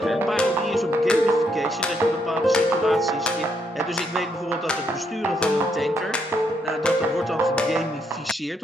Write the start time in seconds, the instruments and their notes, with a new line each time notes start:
0.02 nylon-string guitar D#3 A#3 D#4 G4 D5
0.22 clap
0.37 nylon-string guitar A#3 C5, clap
0.57 clap
0.74 nylon-string guitar A#4
0.94 clap
1.10 nylon-string guitar A4, clap
1.29 nylon-string guitar D#4, clap
1.46 nylon-string guitar A#2 F3 D4 F4
1.65 clap
1.83 nylon-string guitar F3, clap
2.01 nylon-string guitar A#4, clap
2.44 nylon-string guitar C5
2.55 nylon-string guitar A#4, clap
2.72 clap
2.81 nylon-string guitar A4
2.90 nylon-string guitar A#2 A#4
3.09 clap
3.26 nylon-string guitar F3, clap
3.44 clap
3.80 clap
3.98 clap
4.16 clap
4.34 nylon-string guitar F3
4.52 clap
4.70 nylon-string guitar G4, clap
4.88 nylon-string guitar F4, clap
5.24 nylon-string guitar G4, clap
5.41 nylon-string guitar G3 A4, clap
5.60 nylon-string guitar F3, clap
5.79 nylon-string guitar D#3 A4
5.96 nylon-string guitar G4, clap
6.14 clap
6.32 nylon-string guitar A4, clap
6.49 nylon-string guitar A#4
6.68 clap
6.84 nylon-string guitar C5, clap
7.02 nylon-string guitar A#4, clap
7.21 nylon-string guitar A#2
7.39 nylon-string guitar C5, clap
7.57 nylon-string guitar D5, clap
7.76 clap
8.11 clap
8.29 nylon-string guitar A2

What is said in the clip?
dat het een parodie is op gamification. Dat je bepaalde situaties. In, hè, dus ik weet bijvoorbeeld dat het besturen van een tanker. Eh, dat er wordt dan gegamificeerd.